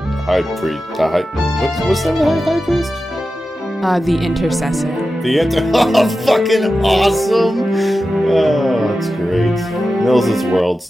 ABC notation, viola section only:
X:1
M:3/4
L:1/8
Q:1/4=136
K:C
V:1 name="Viola section"
z2 [A,E]2 [A,E]2 | [A,D]2 [A,D]2 [B,D]2 | z2 [CE]2 [CE]2 | [K:Am] C2 B,4 |
A,2 C2 A,2 | E,2 G,2 G,2 | E,2 G,4 | [K:Flyd] F,2 A,2 C2 |]